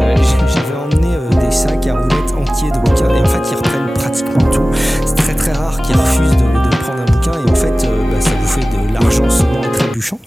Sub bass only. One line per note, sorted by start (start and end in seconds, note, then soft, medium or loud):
0.00 0.51 C2 loud
0.93 1.15 A#1 medium
1.32 2.82 F1 loud
2.87 3.22 A#1 loud
4.40 5.96 D#1 loud
5.95 6.67 C2 medium
7.08 7.30 A#1 medium
7.47 8.97 F1 loud
9.02 9.37 A#1 loud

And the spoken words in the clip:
j'avais emmené des sacs à roulettes entiers de bouquins. Et en fait, ils reprennent pratiquement tout. C'est très très rare qu'ils refusent de, de, prendre un bouquin. Et en fait, bah, ça vous fait de l'argent sonnant et trébuchant.